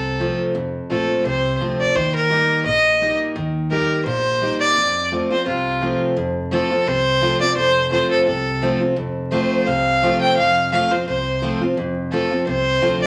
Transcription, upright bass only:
Already playing: C2
0.55 F1
0.90 A#1
1.25 C2
1.60 D2
1.95 D#2
2.65 A#1
3.35 D#2
4.05 A#1
4.76 F2
5.46 C2
6.16 F1
6.86 C2
7.56 F1
8.27 C2
8.97 F1
9.67 C2
10.37 F1
11.07 C2
11.77 F1
12.47 C2
12.82 D2

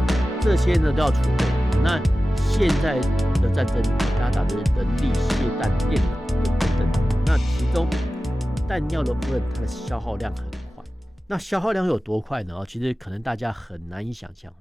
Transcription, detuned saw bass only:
0.09 B1
0.42 B1
0.75 F#1
1.07 B1
1.40 B1
1.72 B1
2.05 F#1
2.38 F#1
2.70 F#1
3.03 F#1
3.35 F#2
3.68 F#1
4.01 F#1
4.33 F#1
4.66 E1
4.98 E1
5.31 E1
5.64 E1
5.96 E1
6.29 E1
6.61 E1
6.94 E1
7.27 B1
7.60 B1
7.92 B1
8.25 B1
8.57 F#1
8.90 B1
9.23 B1
9.55 B1
9.88 B1
10.20 B1
10.53 B1
10.86 B1
11.18 F#1
11.51 B1
11.83 B1
12.16 B1

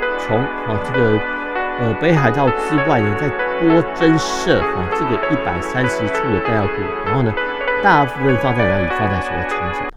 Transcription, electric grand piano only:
0.02 B4
0.94 B4
1.55 F#4
2.17 G#4
2.47 A4
2.78 C#5
3.39 B4
3.70 A4
4.01 F#4
4.62 G#4
4.92 A4
5.23 C#5
5.84 B4
6.15 A4
6.45 G#4
7.06 A4
7.37 B4
7.61 C#5
7.68 B4
8.29 C#5
8.59 D5
8.90 F#4
9.51 G#4

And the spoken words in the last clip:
从哈这个呃北海道之外呢，再多增设哈这个一百三十处的弹药库，然后呢？大部分放在哪里？放在所谓冲绳。